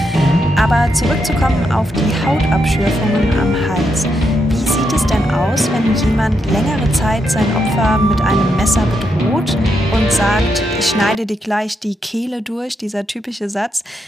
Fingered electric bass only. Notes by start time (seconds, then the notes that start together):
0.16 F1
0.42 G1
0.59 D2
0.87 D#2
1.05 F2
1.50 D#2
1.78 A#1
1.95 D2
2.23 D#2
2.40 D#2
2.69 G2
2.86 A#2
3.13 C#3
3.32 C3
3.60 G2
3.77 C#2
4.05 C#2
4.22 D2
4.51 A#2
4.68 C3
5.13 A#2
5.42 F#2
5.58 A2
5.88 F#1
6.04 G1
6.33 A#1
6.47 D2
6.76 D2
6.95 C2
7.22 D#2
7.40 A#1
7.68 D#2
7.85 D2
8.13 A#2
8.29 C3
8.76 A#2
9.04 F#2
9.22 A2
9.48 A#2
9.66 G1
9.94 A#1
10.39 F2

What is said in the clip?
Mhm. Aber zurückzukommen auf die Hautabschürfungen am Hals. Wie sieht es denn aus, wenn jemand längere Zeit sein Opfer mit einem Messer bedroht und sagt, ich schneide dir gleich die Kehle durch, dieser typische Satz?